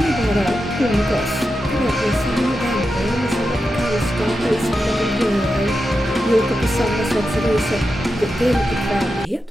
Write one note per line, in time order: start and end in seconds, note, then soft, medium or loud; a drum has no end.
0.00 0.20 F1 medium
0.00 0.43 F2 medium
0.00 0.44 C3 loud
0.00 0.24 F3 medium
0.00 0.23 A3 loud
0.00 0.22 C4 loud
0.00 0.20 F4 loud
0.00 0.42 F5 loud
0.00 kick loud
0.00 crash medium
0.21 0.44 F1 loud
0.21 0.45 F3 medium
0.21 0.46 A3 medium
0.21 0.46 C4 medium
0.21 0.47 F4 medium
0.21 kick medium
0.21 crash medium
0.45 0.67 F1 medium
0.45 0.92 F2 medium
0.45 0.92 C3 medium
0.45 0.72 F3 medium
0.45 0.71 A3 loud
0.45 0.70 C4 loud
0.45 0.68 F4 loud
0.45 0.68 F5 loud
0.45 snare loud
0.45 crash medium
0.68 0.91 F1 medium
0.68 0.94 A3 medium
0.68 0.93 C4 medium
0.68 0.92 F4 medium
0.68 0.92 F5 loud
0.68 crash medium
0.73 0.93 F3 medium
0.91 1.15 C2 medium
0.91 1.65 C3 medium
0.91 1.39 D#3 medium
0.91 1.40 G3 loud
0.91 1.39 D#5 loud
0.91 kick loud
0.91 crash medium
0.95 1.41 C4 medium
0.95 1.42 G4 loud
1.16 1.38 C2 medium
1.16 crash medium
1.39 1.62 C2 loud
1.39 1.85 D#3 medium
1.39 1.87 G3 medium
1.39 1.88 C4 medium
1.39 1.64 D#5 loud
1.39 snare loud
1.39 crash medium
1.44 1.89 G4 medium
1.63 1.86 C2 medium
1.63 1.87 C5 loud
1.63 kick medium
1.63 crash medium
1.77 kick medium
1.87 2.10 C2 loud
1.87 2.34 D#3 medium
1.87 2.13 G3 medium
1.87 2.11 C4 medium
1.87 2.09 G4 medium
1.87 2.14 C5 loud
1.87 kick loud
1.87 crash medium
2.10 2.33 C2 medium
2.10 2.35 G3 medium
2.10 2.36 C4 medium
2.10 2.36 G4 medium
2.10 2.37 D#5 loud
2.10 kick loud
2.10 crash medium
2.25 snare soft
2.34 2.57 C2 medium
2.34 2.81 C3 medium
2.34 2.82 D#3 medium
2.34 2.60 G3 medium
2.34 2.59 C4 loud
2.34 2.57 G4 loud
2.34 2.60 C5 medium
2.34 snare loud
2.34 crash medium
2.58 2.80 C2 medium
2.58 2.82 G3 medium
2.58 2.82 C4 medium
2.58 2.81 G4 medium
2.58 2.82 C5 medium
2.58 crash medium
2.82 3.04 G1 medium
2.82 3.54 G2 medium
2.82 3.54 D3 loud
2.82 3.28 G3 loud
2.82 3.30 A#3 loud
2.82 3.31 D4 loud
2.82 3.32 G4 loud
2.82 3.05 A#4 loud
2.82 kick loud
2.82 crash medium
2.97 snare soft
3.06 3.27 G1 medium
3.06 3.33 A#4 medium
3.06 crash medium
3.29 3.51 G1 loud
3.29 3.76 G3 medium
3.29 3.77 A#3 medium
3.29 3.77 D4 medium
3.29 3.78 G4 medium
3.29 3.56 C5 medium
3.29 snare loud
3.29 crash medium
3.54 3.75 G1 medium
3.54 4.49 D5 medium
3.54 kick medium
3.54 crash medium
3.66 kick medium
3.76 3.99 A#1 loud
3.76 4.23 A#2 loud
3.76 4.24 F3 loud
3.76 4.03 A#3 loud
3.76 4.02 D4 loud
3.76 4.00 F4 loud
3.76 kick loud
3.76 crash loud
4.01 4.23 A#1 loud
4.01 4.25 A#3 medium
4.01 4.26 D4 medium
4.01 4.27 F4 medium
4.01 kick medium
4.01 crash medium
4.15 snare soft
4.24 4.46 A#1 medium
4.24 4.71 A#2 medium
4.24 4.71 F3 medium
4.24 4.51 A#3 medium
4.24 4.49 D4 loud
4.24 4.47 F4 loud
4.24 snare medium
4.39 snare medium
4.48 4.73 D2 medium
4.48 4.73 A#3 medium
4.48 4.72 D4 medium
4.48 4.71 F4 medium
4.48 snare medium
4.62 snare loud
4.72 4.94 C2 medium
4.72 5.44 C3 medium
4.72 5.18 G3 loud
4.72 5.19 C4 loud
4.72 5.21 D#4 loud
4.72 5.22 G4 loud
4.72 5.17 D#5 loud
4.72 kick loud
4.72 crash loud
4.72 crash medium
4.86 snare soft
4.97 5.18 C2 medium
4.97 crash medium
5.19 5.42 C2 loud
5.19 5.66 G3 medium
5.19 5.67 C4 medium
5.19 5.69 D#4 medium
5.19 5.70 G4 medium
5.19 5.69 D#5 loud
5.19 snare loud
5.19 crash medium
5.44 5.65 C2 medium
5.44 kick medium
5.44 crash medium
5.56 kick medium
5.67 5.89 C2 loud
5.67 6.14 G3 medium
5.67 5.93 C4 medium
5.67 5.92 D#4 medium
5.67 5.90 G4 medium
5.67 6.14 C5 loud
5.67 kick loud
5.67 crash medium
5.91 6.13 C2 medium
5.91 6.15 C4 medium
5.91 6.16 D#4 medium
5.91 6.16 G4 medium
5.91 kick loud
5.91 crash medium
6.04 snare soft
6.14 6.36 C2 medium
6.14 6.61 C3 medium
6.14 6.61 G3 loud
6.14 6.40 C4 medium
6.14 6.39 D#4 loud
6.14 6.37 G4 loud
6.14 6.59 C5 loud
6.14 snare loud
6.14 crash medium
6.38 6.60 C2 medium
6.38 6.63 C4 medium
6.38 6.62 D#4 medium
6.38 6.61 G4 medium
6.38 crash medium
6.62 6.83 G1 loud
6.62 7.33 G2 medium
6.62 7.34 D3 loud
6.62 7.08 G3 loud
6.62 7.09 A#3 loud
6.62 7.10 D4 loud
6.62 7.11 G4 loud
6.62 7.08 A#4 loud
6.62 kick loud
6.62 crash medium
6.75 snare soft
6.86 7.08 G1 medium
6.86 crash medium
7.09 7.31 G1 loud
7.09 7.56 G3 medium
7.09 7.56 A#3 medium
7.09 7.57 D4 medium
7.09 7.57 G4 medium
7.09 8.02 D5 medium
7.09 snare loud
7.09 crash medium
7.34 7.55 G1 medium
7.34 kick medium
7.34 crash medium
7.46 kick medium
7.57 7.79 F1 loud
7.57 8.03 F2 loud
7.57 8.04 C3 loud
7.57 7.83 F3 loud
7.57 7.81 A3 medium
7.57 7.80 C4 loud
7.57 7.79 F4 loud
7.57 kick loud
7.57 crash loud
7.81 8.02 F1 medium
7.81 8.04 F3 medium
7.81 8.05 A3 medium
7.81 8.06 C4 medium
7.81 8.06 F4 medium
7.81 kick loud
7.81 crash medium
8.04 8.27 F1 loud
8.04 8.51 F2 loud
8.04 8.51 C3 medium
8.04 8.31 F3 medium
8.04 8.30 A3 loud
8.04 8.29 C4 loud
8.04 8.27 F4 loud
8.04 snare loud
8.04 crash medium
8.28 8.53 D2 loud
8.28 8.52 F3 medium
8.28 8.52 A3 medium
8.28 8.52 C4 medium
8.28 8.51 F4 medium
8.28 crash medium
8.52 8.74 C2 loud
8.52 9.24 C3 loud
8.52 8.98 D#3 loud
8.52 9.00 G3 loud
8.52 9.01 C4 loud
8.52 9.02 G4 loud
8.52 8.98 G5 loud
8.52 kick loud
8.52 crash medium
8.66 snare soft
8.76 8.97 C2 loud
8.76 crash medium
8.99 9.21 C2 loud
8.99 9.25 D#3 medium
8.99 9.25 G3 medium
8.99 9.25 C4 medium
8.99 9.25 G4 medium
8.99 9.25 G5 loud
8.99 snare loud
8.99 crash medium